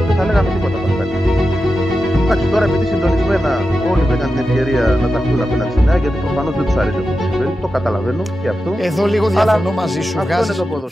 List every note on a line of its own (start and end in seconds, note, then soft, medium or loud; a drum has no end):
0.00 0.17 G#3 medium
0.00 0.17 E4 soft
0.00 0.30 E5 soft
0.08 0.14 E1 soft
0.08 0.14 E2 soft
0.08 0.13 G#4 soft
0.08 0.14 G#4 soft
0.08 taiko low-mid medium
0.20 0.27 E2 soft
0.20 0.27 E4 medium
0.20 0.25 G#4 medium
0.20 taiko low medium
0.33 0.40 F#1 medium
0.33 0.40 F#2 medium
0.33 3.92 A#3 medium
0.33 3.92 E4 medium
0.33 0.38 F#4 medium
0.33 0.40 A#4 medium
0.33 3.92 E5 medium
0.33 taiko medium
0.46 0.53 F#2 soft
0.46 0.51 F#4 soft
0.46 0.54 F#4 soft
0.60 0.65 F#1 soft
0.60 0.65 F#2 soft
0.60 0.66 E4 soft
0.60 0.66 F#4 soft
0.73 0.78 F#2 soft
0.73 0.79 F#4 soft
0.85 0.91 F#1 medium
0.85 0.90 F#2 medium
0.85 0.92 F#4 medium
0.85 0.93 A#4 medium
1.11 1.17 F#1 soft
1.11 1.17 F#2 soft
1.11 1.19 E4 soft
1.11 1.17 F#4 soft
1.24 1.30 F#2 medium
1.24 1.29 F#4 medium
1.24 1.31 A#4 medium
1.24 taiko medium
1.37 1.43 F#1 soft
1.37 1.43 F#2 soft
1.37 1.42 F#4 soft
1.37 1.43 F#4 soft
1.50 1.55 F#2 soft
1.50 1.56 E4 soft
1.50 1.55 F#4 soft
1.63 1.68 F#1 soft
1.63 1.68 F#2 soft
1.63 1.68 F#4 medium
1.63 1.69 F#4 medium
1.76 1.81 F#2 medium
1.76 1.81 F#4 medium
1.76 1.81 A#4 medium
1.89 1.94 F#1 soft
1.89 1.94 F#2 soft
1.89 1.94 F#4 soft
1.89 1.95 F#4 soft
2.02 2.07 F#2 soft
2.02 2.07 E4 soft
2.02 2.07 F#4 soft
2.13 2.20 F#1 medium
2.13 2.20 F#2 medium
2.13 2.19 F#4 medium
2.13 2.20 A#4 medium
2.13 taiko medium
2.27 2.33 F#2 soft
2.27 2.32 F#4 soft
2.27 2.33 F#4 soft
2.40 2.46 F#1 soft
2.40 2.46 F#2 soft
2.40 2.46 E4 soft
2.40 2.45 F#4 soft
2.53 2.59 F#2 soft
2.53 2.58 F#4 soft
2.53 2.60 F#4 soft
2.65 2.72 F#1 medium
2.65 2.71 F#2 medium
2.65 2.71 F#4 medium
2.65 2.72 A#4 medium
2.92 2.98 F#1 soft
2.92 2.97 F#2 soft
2.92 2.98 E4 soft
2.92 2.98 F#4 soft
3.05 3.10 F#2 medium
3.05 3.10 F#4 medium
3.05 3.11 A#4 medium
3.05 taiko medium
3.18 3.24 F#1 soft
3.18 3.24 F#2 soft
3.18 3.23 F#4 medium
3.18 3.26 F#4 soft
3.31 3.36 F#2 soft
3.31 3.37 E4 soft
3.31 3.36 F#4 soft
3.44 3.49 F#1 soft
3.44 3.49 F#2 soft
3.44 3.49 F#4 soft
3.44 3.51 F#4 medium
3.56 3.62 F#2 medium
3.56 3.62 F#4 medium
3.56 3.63 A#4 medium
3.69 3.74 F#1 soft
3.69 3.76 F#2 soft
3.69 3.75 F#4 medium
3.69 3.77 F#4 medium
3.82 3.89 F#2 soft
3.82 3.89 E4 soft
3.82 3.87 F#4 soft
3.95 4.01 B1 medium
3.95 4.01 B2 medium
3.95 5.73 B3 medium
3.95 5.77 D#4 medium
3.95 4.01 F#4 medium
3.95 4.01 B4 medium
3.95 5.73 D#5 medium
3.95 taiko medium
4.09 4.14 B2 soft
4.09 4.14 F#4 soft
4.09 4.15 F#4 soft
4.20 4.27 B1 soft
4.20 4.27 B2 soft
4.20 4.27 D#4 soft
4.20 4.26 F#4 soft
4.33 4.40 B2 soft
4.33 4.39 F#4 soft
4.33 4.41 F#4 soft
4.47 4.53 B1 medium
4.47 4.52 B2 medium
4.47 4.52 F#4 medium
4.47 4.53 B4 medium
4.72 4.78 B1 soft
4.72 4.78 B2 soft
4.72 4.79 D#4 soft
4.72 4.78 F#4 soft
4.86 4.91 B2 medium
4.86 4.92 F#4 medium
4.86 4.92 B4 soft
4.86 taiko medium
4.99 5.05 B1 soft
4.99 5.05 B2 soft
4.99 5.04 F#4 soft
4.99 5.05 F#4 soft
5.12 5.17 B2 soft
5.12 5.17 D#4 soft
5.12 5.18 F#4 soft
5.24 5.31 B1 soft
5.24 5.30 B2 soft
5.24 5.30 F#4 soft
5.24 5.32 F#4 soft
5.37 5.43 B2 medium
5.37 5.45 F#4 soft
5.37 5.42 B4 soft
5.50 5.56 B1 soft
5.50 5.56 B2 soft
5.50 5.55 F#4 soft
5.50 5.58 F#4 soft
5.64 5.69 B2 soft
5.64 5.69 D#4 soft
5.64 5.70 F#4 soft
5.77 5.83 F#1 medium
5.77 5.82 F#2 medium
5.77 7.33 A3 soft
5.77 7.29 C#4 soft
5.77 5.82 F#4 soft
5.77 5.82 A4 medium
5.77 7.35 C#5 soft
5.77 taiko medium
5.89 5.94 F#2 soft
5.89 5.95 F#4 soft
6.02 6.09 F#1 soft
6.02 6.07 F#2 soft
6.02 6.07 C#4 soft
6.02 6.08 F#4 soft
6.13 6.20 F#2 soft
6.13 6.19 F#4 soft
6.13 6.22 F#4 soft
6.26 6.35 F#1 medium
6.26 6.33 F#2 soft
6.26 6.34 F#4 medium
6.26 6.32 A4 medium
6.53 6.60 F#1 soft
6.53 6.59 F#2 soft
6.53 6.59 C#4 soft
6.53 6.60 F#4 soft
6.65 6.72 F#2 medium
6.65 6.73 F#4 soft
6.65 6.71 A4 soft
6.65 taiko medium
6.80 6.86 F#1 soft
6.80 6.85 F#2 soft
6.80 6.86 F#4 soft
6.80 6.87 F#4 soft
6.93 6.99 F#2 soft
6.93 6.98 C#4 soft
6.93 6.99 F#4 soft
7.06 7.12 F#1 soft
7.06 7.11 F#2 soft
7.06 7.11 F#4 soft
7.06 7.12 F#4 soft
7.18 7.24 F#2 medium
7.18 7.24 F#4 soft
7.18 7.23 A4 medium
7.32 7.37 F#1 soft
7.32 7.37 F#2 soft
7.32 7.37 F#4 soft
7.32 7.38 F#4 soft
7.44 7.50 F#2 soft
7.44 7.50 C#4 soft
7.44 7.50 F#4 soft
7.57 8.06 F#1 soft
7.57 10.84 F#2 soft
7.57 10.84 A3 soft
7.57 10.84 C#4 soft
7.57 10.84 F#4 soft
7.57 10.84 A4 soft
7.57 10.84 C#5 soft
7.57 taiko soft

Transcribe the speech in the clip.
Δεν θα λέγαμε τίποτα από αυτά λοιπόν. Εντάξει, τώρα επειδή συντονισμένα όλοι βρήκαν την ευκαιρία να ταχθούν απέναντι στην ΑΕΚ, γιατί προφανώς δεν τους αρέσει αυτό που συμβαίνει. Το καταλαβαίνω και αυτό. Εδώ λίγο Αλλά διαφωνώ μαζί σου. αυτό Βγάζεις, είναι το ποδόσφαιρο.